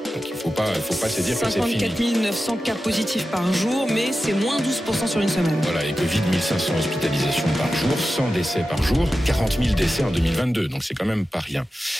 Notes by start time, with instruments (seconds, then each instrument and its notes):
Already playing: analog synth pad D4 F#4 A4 E5, tine electric piano D4 F#4 A4 B4, riser
0.05 soft synth lead B4, snare, closed hi-hat, ride
0.14 ride
0.22 closed hi-hat, ride
0.31 cross-stick
0.40 analog synth pad B3 E4 C#5, soft synth lead C#5, closed hi-hat, ride
0.57 closed hi-hat, ride
0.66 snare
0.74 snare, closed hi-hat, ride
0.83 ride
0.91 tine electric piano C#4 E4 F#4 A4, cross-stick, closed hi-hat, ride
1.01 cross-stick
1.09 soft synth lead D#5, closed hi-hat, ride
1.24 tine electric piano C#4 E4 F#4, closed hi-hat, ride
1.30 tine electric piano A4
1.36 cross-stick
1.44 snare, closed hi-hat, ride
1.53 snare
1.62 closed hi-hat, ride
1.71 ride
1.79 analog synth pad C4 F4 A#4 D5, soft synth lead D5, closed hi-hat, ride
1.88 snare
1.97 snare, closed hi-hat, ride
2.06 snare
2.14 soft synth lead A#4, snare, closed hi-hat, ride
2.23 ride
2.30 tine electric piano D4 F4 G4 A#4, soft synth lead D5, cross-stick, open hi-hat, ride
2.41 cross-stick
2.49 closed hi-hat, ride
2.67 snare, closed hi-hat, ride
2.76 cross-stick, snare
2.84 soft synth lead C5, closed hi-hat, ride
2.92 snare, ride
3.00 tine electric piano D4 F4 G4 A#4, snare, closed hi-hat
3.10 cross-stick, ride
3.19 analog synth pad A3 E4 F#4, soft synth lead D5, snare, closed hi-hat, ride
3.37 closed hi-hat, ride
3.45 snare
3.54 snare, closed hi-hat, ride
3.63 ride
3.70 tine electric piano D4 F#4 A4 B4, closed hi-hat, ride
3.89 soft synth lead E5, snare, closed hi-hat, ride
4.04 tine electric piano D4 F#4 A4, closed hi-hat, ride
4.09 tine electric piano B4
4.24 snare, closed hi-hat, ride
4.32 snare
4.41 closed hi-hat, ride
4.50 ride
4.58 soft synth lead D5, snare, closed hi-hat, ride
4.68 snare
4.76 snare, closed hi-hat, ride
4.84 snare
4.93 soft synth lead B4, snare, closed hi-hat, ride
5.02 ride
5.10 tine electric piano D4 F#4 A4 B4, soft synth lead D5, open hi-hat, ride
5.27 snare, closed hi-hat, ride
5.43 tine electric piano D4 F#4 A4, closed hi-hat, ride
5.48 tine electric piano B4
5.63 soft synth lead B4, snare, closed hi-hat, ride
5.72 ride
5.81 closed hi-hat, ride
5.98 analog synth pad B3 E4 A4 C#5, soft synth lead C#5, snare, closed hi-hat, ride
6.15 snare, closed hi-hat, ride
6.24 snare
6.33 snare, closed hi-hat, ride
6.42 ride
6.50 tine electric piano C#4 E4 F#4 A4, snare, closed hi-hat, ride
6.60 ride
6.67 soft synth lead D#5, snare, closed hi-hat, ride
6.77 snare, ride
6.83 tine electric piano C#4 E4 F#4, snare, closed hi-hat, ride
6.88 tine electric piano A4
6.93 ride
7.03 soft synth lead E5, snare, closed hi-hat, ride
7.12 snare
7.20 soft synth lead F5, snare, closed hi-hat, ride
7.29 ride
7.37 analog synth pad C4 F4 A#4 D5, snare, closed hi-hat, ride
7.46 snare
7.55 snare, closed hi-hat, ride
7.64 snare, ride
7.73 snare, closed hi-hat, ride
7.81 snare, ride
7.89 tine electric piano D4 F4 G4 A#4, snare, open hi-hat, ride
7.99 snare, ride
8.42 soft synth lead F5
8.75 sub bass E1, analog synth pad F#3 D4 A4, tine electric piano D4 F#4 A4, soft synth lead F#5, kick, closed hi-hat, ride, impact
8.80 tine electric piano B4
8.94 soft synth lead E5, kick, closed hi-hat, ride
9.04 snare
9.12 sub bass B1, snare, closed hi-hat, ride
9.22 ride
9.28 sub bass B1, tine electric piano D4 F#4 A4 B4, cross-stick, closed hi-hat, ride
9.39 cross-stick
9.46 sub bass E1, soft synth lead D5, closed hi-hat, ride
9.64 kick, closed hi-hat, ride
9.74 cross-stick
9.82 sub bass E1, snare, closed hi-hat, ride
9.91 snare
9.98 tine electric piano D4 F#4 A4 B4, soft synth lead B4, closed hi-hat, ride
10.08 ride
10.16 soft synth lead B4, kick, closed hi-hat, ride
10.26 snare
10.34 snare, closed hi-hat, ride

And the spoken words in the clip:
Donc il faut pas, il faut pas se dire que c'est 54 fini. 900 cas positifs par jour, mais c'est moins 12% sur une semaine. Voilà, et Covid, 1500 hospitalisations par jour, 100 décès par jour, 40 000 décès en 2022, donc c'est quand même pas rien.